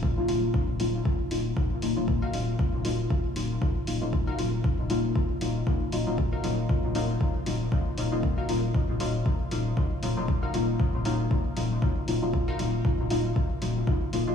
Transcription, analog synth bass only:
0, 0, Header, 1, 2, 480
1, 0, Start_track
1, 0, Key_signature, -6, "minor"
1, 0, Tempo, 512821
1, 505, Time_signature, 4, 2, 24, 8
1, 13427, End_track
2, 0, Start_track
2, 0, Title_t, "Analog synth bass"
2, 0, Program_c, 0, 38
2, 0, Note_on_c, 0, 27, 91
2, 96, Note_off_c, 0, 27, 0
2, 266, Note_on_c, 0, 27, 89
2, 455, Note_off_c, 0, 27, 0
2, 640, Note_on_c, 0, 27, 97
2, 721, Note_off_c, 0, 27, 0
2, 745, Note_on_c, 0, 27, 96
2, 935, Note_off_c, 0, 27, 0
2, 1226, Note_on_c, 0, 27, 103
2, 1415, Note_off_c, 0, 27, 0
2, 1706, Note_on_c, 0, 27, 85
2, 1808, Note_off_c, 0, 27, 0
2, 1840, Note_on_c, 0, 27, 95
2, 2016, Note_off_c, 0, 27, 0
2, 2186, Note_on_c, 0, 27, 91
2, 2375, Note_off_c, 0, 27, 0
2, 2559, Note_on_c, 0, 27, 100
2, 2640, Note_off_c, 0, 27, 0
2, 2665, Note_on_c, 0, 27, 96
2, 2855, Note_off_c, 0, 27, 0
2, 3145, Note_on_c, 0, 27, 102
2, 3335, Note_off_c, 0, 27, 0
2, 3625, Note_on_c, 0, 27, 84
2, 3728, Note_off_c, 0, 27, 0
2, 3758, Note_on_c, 0, 27, 94
2, 3935, Note_off_c, 0, 27, 0
2, 4105, Note_on_c, 0, 27, 93
2, 4295, Note_off_c, 0, 27, 0
2, 4479, Note_on_c, 0, 27, 97
2, 4560, Note_off_c, 0, 27, 0
2, 4585, Note_on_c, 0, 27, 98
2, 4775, Note_off_c, 0, 27, 0
2, 5065, Note_on_c, 0, 27, 101
2, 5255, Note_off_c, 0, 27, 0
2, 5546, Note_on_c, 0, 27, 89
2, 5648, Note_off_c, 0, 27, 0
2, 5679, Note_on_c, 0, 27, 95
2, 5856, Note_off_c, 0, 27, 0
2, 6025, Note_on_c, 0, 27, 90
2, 6215, Note_off_c, 0, 27, 0
2, 6399, Note_on_c, 0, 27, 98
2, 6480, Note_off_c, 0, 27, 0
2, 6506, Note_on_c, 0, 27, 97
2, 6695, Note_off_c, 0, 27, 0
2, 6986, Note_on_c, 0, 27, 103
2, 7175, Note_off_c, 0, 27, 0
2, 7465, Note_on_c, 0, 27, 78
2, 7568, Note_off_c, 0, 27, 0
2, 7599, Note_on_c, 0, 27, 94
2, 7776, Note_off_c, 0, 27, 0
2, 7946, Note_on_c, 0, 27, 91
2, 8135, Note_off_c, 0, 27, 0
2, 8319, Note_on_c, 0, 27, 99
2, 8400, Note_off_c, 0, 27, 0
2, 8426, Note_on_c, 0, 27, 96
2, 8615, Note_off_c, 0, 27, 0
2, 8906, Note_on_c, 0, 27, 102
2, 9095, Note_off_c, 0, 27, 0
2, 9385, Note_on_c, 0, 27, 88
2, 9487, Note_off_c, 0, 27, 0
2, 9519, Note_on_c, 0, 27, 92
2, 9696, Note_off_c, 0, 27, 0
2, 9866, Note_on_c, 0, 27, 95
2, 10055, Note_off_c, 0, 27, 0
2, 10239, Note_on_c, 0, 27, 100
2, 10320, Note_off_c, 0, 27, 0
2, 10345, Note_on_c, 0, 27, 98
2, 10535, Note_off_c, 0, 27, 0
2, 10825, Note_on_c, 0, 27, 102
2, 11015, Note_off_c, 0, 27, 0
2, 11305, Note_on_c, 0, 27, 89
2, 11408, Note_off_c, 0, 27, 0
2, 11439, Note_on_c, 0, 27, 94
2, 11616, Note_off_c, 0, 27, 0
2, 11786, Note_on_c, 0, 27, 91
2, 11975, Note_off_c, 0, 27, 0
2, 12159, Note_on_c, 0, 27, 97
2, 12240, Note_off_c, 0, 27, 0
2, 12265, Note_on_c, 0, 27, 98
2, 12455, Note_off_c, 0, 27, 0
2, 12745, Note_on_c, 0, 27, 101
2, 12935, Note_off_c, 0, 27, 0
2, 13226, Note_on_c, 0, 27, 87
2, 13328, Note_off_c, 0, 27, 0
2, 13360, Note_on_c, 0, 27, 94
2, 13427, Note_off_c, 0, 27, 0
2, 13427, End_track
0, 0, End_of_file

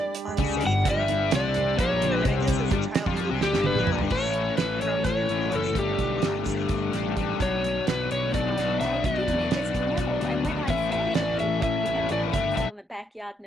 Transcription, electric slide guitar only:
0, 0, Header, 1, 2, 480
1, 0, Start_track
1, 0, Tempo, 465839
1, 896, Time_signature, 7, 3, 24, 8
1, 5939, Tempo, 469851
1, 13041, End_track
2, 0, Start_track
2, 0, Title_t, "Electric slide guitar"
2, 0, Program_c, 0, 29
2, 0, Note_on_c, 0, 74, 98
2, 136, Note_off_c, 0, 74, 0
2, 686, Note_on_c, 0, 78, 98
2, 895, Note_off_c, 0, 78, 0
2, 934, Note_on_c, 0, 76, 107
2, 1394, Note_off_c, 0, 76, 0
2, 1399, Note_on_c, 0, 74, 96
2, 1833, Note_off_c, 0, 74, 0
2, 1858, Note_on_c, 0, 73, 70
2, 2302, Note_off_c, 0, 73, 0
2, 3531, Note_on_c, 0, 67, 80
2, 3774, Note_on_c, 0, 71, 106
2, 3779, Note_off_c, 0, 67, 0
2, 3997, Note_off_c, 0, 71, 0
2, 4244, Note_on_c, 0, 73, 101
2, 4711, Note_off_c, 0, 73, 0
2, 4715, Note_on_c, 0, 71, 90
2, 4962, Note_off_c, 0, 71, 0
2, 4966, Note_on_c, 0, 73, 93
2, 5194, Note_off_c, 0, 73, 0
2, 5216, Note_on_c, 0, 73, 83
2, 5713, Note_off_c, 0, 73, 0
2, 5724, Note_on_c, 0, 69, 82
2, 5937, Note_off_c, 0, 69, 0
2, 5964, Note_on_c, 0, 67, 70
2, 6629, Note_off_c, 0, 67, 0
2, 7634, Note_on_c, 0, 73, 75
2, 8105, Note_off_c, 0, 73, 0
2, 8110, Note_on_c, 0, 71, 75
2, 8342, Note_off_c, 0, 71, 0
2, 8346, Note_on_c, 0, 73, 87
2, 8573, Note_off_c, 0, 73, 0
2, 8577, Note_on_c, 0, 74, 85
2, 9040, Note_off_c, 0, 74, 0
2, 9044, Note_on_c, 0, 76, 97
2, 9273, Note_off_c, 0, 76, 0
2, 9304, Note_on_c, 0, 74, 81
2, 10699, Note_off_c, 0, 74, 0
2, 10982, Note_on_c, 0, 76, 94
2, 11200, Note_off_c, 0, 76, 0
2, 11212, Note_on_c, 0, 76, 97
2, 11438, Note_off_c, 0, 76, 0
2, 11450, Note_on_c, 0, 74, 91
2, 11694, Note_off_c, 0, 74, 0
2, 11698, Note_on_c, 0, 76, 87
2, 11923, Note_off_c, 0, 76, 0
2, 11935, Note_on_c, 0, 76, 82
2, 12431, Note_off_c, 0, 76, 0
2, 12437, Note_on_c, 0, 74, 87
2, 12500, Note_off_c, 0, 74, 0
2, 12657, Note_on_c, 0, 76, 98
2, 12885, Note_off_c, 0, 76, 0
2, 12897, Note_on_c, 0, 76, 91
2, 13041, Note_off_c, 0, 76, 0
2, 13041, End_track
0, 0, End_of_file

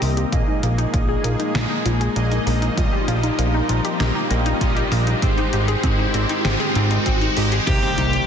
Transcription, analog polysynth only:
0, 0, Header, 1, 2, 480
1, 0, Start_track
1, 0, Tempo, 612245
1, 256, Time_signature, 4, 2, 24, 8
1, 6479, End_track
2, 0, Start_track
2, 0, Title_t, "Analog polysynth"
2, 0, Program_c, 0, 90
2, 0, Note_on_c, 0, 48, 84
2, 0, Note_on_c, 0, 60, 80
2, 0, Note_on_c, 0, 70, 74
2, 0, Note_on_c, 0, 75, 91
2, 226, Note_off_c, 0, 48, 0
2, 226, Note_off_c, 0, 60, 0
2, 226, Note_off_c, 0, 70, 0
2, 226, Note_off_c, 0, 75, 0
2, 253, Note_on_c, 0, 46, 74
2, 253, Note_on_c, 0, 58, 69
2, 253, Note_on_c, 0, 68, 67
2, 253, Note_on_c, 0, 75, 79
2, 1665, Note_off_c, 0, 46, 0
2, 1665, Note_off_c, 0, 68, 0
2, 1665, Note_off_c, 0, 75, 0
2, 1666, Note_off_c, 0, 58, 0
2, 1695, Note_on_c, 0, 46, 81
2, 1695, Note_on_c, 0, 58, 79
2, 1695, Note_on_c, 0, 68, 79
2, 1695, Note_on_c, 0, 75, 93
2, 2147, Note_off_c, 0, 46, 0
2, 2147, Note_off_c, 0, 58, 0
2, 2147, Note_off_c, 0, 68, 0
2, 2147, Note_off_c, 0, 75, 0
2, 2175, Note_on_c, 0, 46, 75
2, 2175, Note_on_c, 0, 55, 69
2, 2175, Note_on_c, 0, 65, 66
2, 2175, Note_on_c, 0, 75, 84
2, 3586, Note_off_c, 0, 46, 0
2, 3586, Note_off_c, 0, 55, 0
2, 3586, Note_off_c, 0, 65, 0
2, 3586, Note_off_c, 0, 75, 0
2, 3615, Note_on_c, 0, 55, 80
2, 3615, Note_on_c, 0, 65, 78
2, 3616, Note_on_c, 0, 46, 82
2, 3616, Note_on_c, 0, 75, 92
2, 4067, Note_off_c, 0, 46, 0
2, 4067, Note_off_c, 0, 55, 0
2, 4067, Note_off_c, 0, 65, 0
2, 4067, Note_off_c, 0, 75, 0
2, 4094, Note_on_c, 0, 44, 76
2, 4094, Note_on_c, 0, 56, 68
2, 4094, Note_on_c, 0, 72, 85
2, 4095, Note_on_c, 0, 67, 71
2, 5506, Note_off_c, 0, 44, 0
2, 5506, Note_off_c, 0, 56, 0
2, 5506, Note_off_c, 0, 72, 0
2, 5507, Note_off_c, 0, 67, 0
2, 5775, Note_on_c, 0, 56, 89
2, 5775, Note_on_c, 0, 67, 78
2, 5775, Note_on_c, 0, 75, 94
2, 5987, Note_off_c, 0, 56, 0
2, 5987, Note_off_c, 0, 67, 0
2, 5987, Note_off_c, 0, 75, 0
2, 6016, Note_on_c, 0, 48, 75
2, 6016, Note_on_c, 0, 58, 69
2, 6016, Note_on_c, 0, 63, 70
2, 6016, Note_on_c, 0, 72, 82
2, 6479, Note_off_c, 0, 48, 0
2, 6479, Note_off_c, 0, 58, 0
2, 6479, Note_off_c, 0, 63, 0
2, 6479, Note_off_c, 0, 72, 0
2, 6479, End_track
0, 0, End_of_file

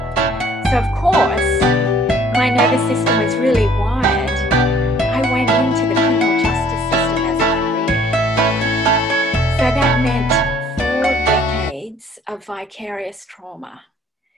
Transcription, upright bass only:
0, 0, Header, 1, 2, 480
1, 0, Start_track
1, 0, Tempo, 482703
1, 640, Time_signature, 3, 2, 24, 8
1, 11659, End_track
2, 0, Start_track
2, 0, Title_t, "Upright bass"
2, 0, Program_c, 0, 32
2, 0, Note_on_c, 0, 28, 83
2, 343, Note_off_c, 0, 28, 0
2, 643, Note_on_c, 0, 31, 96
2, 1024, Note_off_c, 0, 31, 0
2, 1122, Note_on_c, 0, 37, 76
2, 1530, Note_off_c, 0, 37, 0
2, 1601, Note_on_c, 0, 35, 79
2, 2010, Note_off_c, 0, 35, 0
2, 2077, Note_on_c, 0, 33, 95
2, 3224, Note_off_c, 0, 33, 0
2, 3524, Note_on_c, 0, 31, 89
2, 3905, Note_off_c, 0, 31, 0
2, 4001, Note_on_c, 0, 37, 84
2, 4411, Note_off_c, 0, 37, 0
2, 4482, Note_on_c, 0, 35, 82
2, 4892, Note_off_c, 0, 35, 0
2, 4964, Note_on_c, 0, 33, 91
2, 6108, Note_off_c, 0, 33, 0
2, 6404, Note_on_c, 0, 28, 77
2, 7548, Note_off_c, 0, 28, 0
2, 7843, Note_on_c, 0, 33, 84
2, 8986, Note_off_c, 0, 33, 0
2, 9282, Note_on_c, 0, 28, 89
2, 10425, Note_off_c, 0, 28, 0
2, 10714, Note_on_c, 0, 38, 86
2, 11659, Note_off_c, 0, 38, 0
2, 11659, End_track
0, 0, End_of_file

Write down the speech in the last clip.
so, of course, my nervous system was really wired. I went into the criminal justice system as a career. So that meant four decades of vicarious trauma.